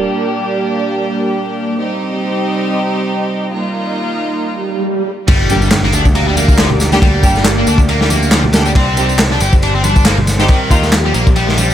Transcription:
Already playing: string section G3 A#3 D4 G4, analog synth pad A#3 G4 D5
1.58 tambourine
1.79 string section G3 C4 D#4 G4, analog synth pad C4 D#5
3.32 tambourine
3.53 string section G3 A#3 D#4 F4, analog synth pad D#4 F5
4.41 swell
4.63 tambourine
5.28 picked electric bass G1, distorted electric guitar G3, analog synth pad A#3 G4 D5, kick, crash, ride, tambourine, impact
5.49 string section G3 A#3 D4 G4, ride, tambourine
5.62 tambourine
5.71 snare, clap, ride, tambourine
5.83 distorted electric guitar A#3, snare
5.92 picked electric bass D2, distorted electric guitar D4, ride, tambourine
6.05 kick, tambourine
6.15 distorted electric guitar A#3, ride, tambourine
6.28 distorted electric guitar G3
6.36 distorted electric guitar A#3, ride, tambourine, high conga
6.48 kick, tambourine
6.58 distorted electric guitar F3, snare, clap, ride
6.70 low conga
6.80 snare, ride, tambourine
6.92 string section G3 A#3 D4 G4, distorted electric guitar G3, snare, tambourine
7.02 distorted electric guitar G3, kick, ride, tambourine
7.23 picked electric bass G1, string section G3 A#3 D4 G4, kick, ride, tambourine
7.36 snare, tambourine
7.45 snare, clap, ride, tambourine
7.58 distorted electric guitar A#3
7.67 picked electric bass D2, distorted electric guitar D4, ride, tambourine
7.78 kick, tambourine
7.89 distorted electric guitar A#3, ride, tambourine
8.01 distorted electric guitar G3, snare
8.10 distorted electric guitar A#3, ride, tambourine, high conga
8.23 tambourine
8.31 distorted electric guitar F3, snare, clap, ride, tambourine
8.44 low conga
8.53 string section G3 A#3 D4 G4, snare, ride, tambourine
8.65 distorted electric guitar G3, ride, tambourine
8.75 picked electric bass C2, analog synth pad G3 C5, distorted electric guitar C4, kick, ride
8.97 string section G3 C4 D#4 G4, ride, tambourine
9.09 tambourine
9.19 snare, clap, ride, tambourine
9.31 distorted electric guitar D4, snare
9.40 picked electric bass G1, distorted electric guitar G4, ride, tambourine
9.53 kick, tambourine
9.62 distorted electric guitar D4, ride, tambourine
9.75 distorted electric guitar C4
9.84 distorted electric guitar D4, ride, tambourine, high conga
9.96 kick, tambourine
10.05 distorted electric guitar A#3, snare, clap, ride
10.18 low conga
10.27 snare, ride, tambourine
10.39 string section G3 C4 D#4 G4, distorted electric guitar C4, snare, tambourine
10.48 distorted electric guitar D#3, analog synth pad F3 G4, kick, ride, tambourine
10.71 picked electric bass D#2, string section G3 A#3 D#4 F4, kick, ride, tambourine
10.83 snare, tambourine
10.92 snare, clap, ride, tambourine
11.05 distorted electric guitar G3
11.14 picked electric bass A#1, distorted electric guitar A#3, ride, tambourine
11.27 kick, tambourine
11.36 distorted electric guitar G3, ride, tambourine
11.48 distorted electric guitar D#3, snare
11.57 distorted electric guitar G3, ride, tambourine, high conga
11.70 tambourine

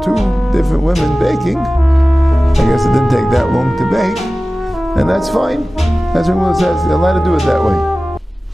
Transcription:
Already playing: grand piano F#3 C#4 D#4 A#4, flugelhorn D#4
0.16 upright bass F#1, brush sweep, snare
0.20 flugelhorn B3
0.95 upright bass B1, flugelhorn G#4, snare, hi-hat pedal
1.54 flugelhorn F4
1.74 upright bass C#2, flugelhorn E4, brush sweep
2.31 grand piano B3 E4 G#4 D#5
2.54 upright bass G2, flugelhorn G#4, snare, hi-hat pedal
3.33 upright bass F#2, grand piano G#3 A#3 C#4, brush sweep, snare
3.37 grand piano E4, flugelhorn A#4
4.15 flugelhorn F4 F#4, snare, hi-hat pedal
4.73 flugelhorn E4, muted upright bass stroke
4.96 upright bass G#2, grand piano G#3 A#3 C4, flugelhorn D#4, brush sweep
5.01 grand piano D#4
5.76 upright bass D#2, flugelhorn D#4 F4, snare, hi-hat pedal
6.36 flugelhorn G4
6.58 upright bass D#2, flugelhorn G#4, brush sweep, snare
7.14 grand piano A#3 D4
7.38 flugelhorn G4, snare, hi-hat pedal
7.96 flugelhorn F4

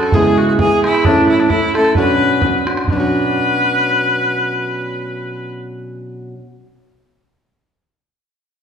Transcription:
Already playing: steel-string acoustic guitar F#3 C#4 D4 F#4, viola A4
0.03 bodhran
0.12 steel-string acoustic guitar C#3 G#3 B3 E4 G#4, viola G#4, bodhran
0.26 bodhran
0.37 viola F#4
0.48 viola F#4
0.59 steel-string acoustic guitar G#3 B3 E4 G#4, viola G#4, bodhran
0.84 steel-string acoustic guitar B3 E4 G#4, viola E4, bodhran
0.95 bodhran
1.04 steel-string acoustic guitar A2 E3 A3 C#4 E4 A4, viola D4, bodhran
1.18 bodhran
1.29 viola E4
1.39 viola D4
1.49 steel-string acoustic guitar A3 C#4 E4, viola E4, bodhran
1.53 steel-string acoustic guitar A4
1.75 steel-string acoustic guitar A3 C#4 E4 A4, viola A4, bodhran
1.84 bodhran
1.95 steel-string acoustic guitar B2 F#3 C#4 D4 F#4, viola B4, bodhran
2.42 steel-string acoustic guitar F#3 C#4 D4 F#4, bodhran
2.67 steel-string acoustic guitar C#4 D4 F#4, bodhran
2.77 bodhran
2.84 steel-string acoustic guitar B2, bodhran
2.89 steel-string acoustic guitar F#3 D4, viola B4
2.96 steel-string acoustic guitar C#4 F#4

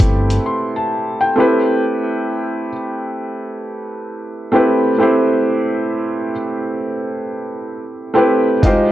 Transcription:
Already playing: felt piano A3 C4 E4 G4 A4
0.00 fingered electric bass G1, kick, closed hi-hat, shaker
0.30 closed hi-hat, shaker
0.46 felt piano C6
0.76 felt piano A5
1.21 felt piano G5
1.35 felt piano A3 C4 E4 G4
1.40 felt piano B4
4.52 felt piano A3 C4 E4 G4 B4
4.98 felt piano A3 C4 E4 G4
5.03 felt piano C5
8.14 felt piano A3 C4 E4 G4
8.18 felt piano B4
8.62 felt piano G#3 D#4 F4 G4, kick, closed hi-hat
8.67 felt piano C5

